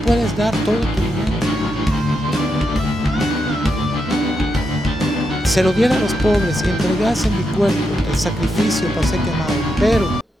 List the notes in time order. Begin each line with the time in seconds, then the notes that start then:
0.07 A1 A2 E3, kick, open hi-hat
0.24 snare
0.38 A1 A2 E3
0.52 A1 A2 F#3, snare, open hi-hat
0.83 A2 E3, kick
0.97 A1 A2 E3, kick, open hi-hat
1.27 A1 A2 E3, kick
1.41 A1 A2 F#3, snare, open hi-hat
1.45 C#5
1.73 A1 A2 E3
1.86 D2 D3 A3, kick, open hi-hat
1.91 C5
2.16 D2 D3 A3
2.29 D3 B3, open hi-hat
2.33 D2 D5, snare
2.60 D2 D3 A3, kick
2.74 D2 D3 A3, kick, open hi-hat
2.79 E5
3.04 D2 D3 A3, kick
3.08 F#5
3.19 D2 D3 B3, snare, open hi-hat
3.50 D2 D3 A3
3.54 E5
3.65 D2 D3 A3 D5, kick, open hi-hat
3.94 D2 D3 A3 E5
4.09 D2 D3 B3 F#5, snare, open hi-hat
4.40 D3 A3, kick
4.54 D2 D3 A3 B5, kick, open hi-hat
4.84 D2 D3 A3, kick
4.88 A5
5.00 D2 D3 B3 A5, snare, open hi-hat
5.28 D2 D3 A3 F#5
5.45 A1 A2 E3 G5, kick, open hi-hat
5.75 A1 A2 E3
5.90 A1 A2 F#3 G5, snare, open hi-hat
6.19 A1 A2 E3, kick
6.33 A1 A2 E3, kick, open hi-hat
6.63 A1 A2 E3, kick
6.79 A1 A2 F#3, snare, open hi-hat
7.08 A1 A2 E3
7.21 A1 A2 E3, kick, open hi-hat
7.52 A1 A2 E3
7.67 A1 A2 F#3, snare, open hi-hat
7.98 A2 E3, kick
8.13 A1 A2 E3, kick, open hi-hat
8.43 A1 A2 E3, kick
8.56 A1 A2 F#3 C#5, snare, open hi-hat
8.87 A1 A2 E3
9.02 E1 E2 B2 B4, kick, open hi-hat
9.32 E1 E2 B2 B4
9.47 E1 E2 C#3 C#5, snare, open hi-hat
9.77 E1 E2 B2, kick
9.91 E1 E2 B2 D5, kick, open hi-hat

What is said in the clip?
puedes dar todo tu dinero. Se lo diera a los pobres y entregase mi cuerpo en sacrificio para ser quemado, pero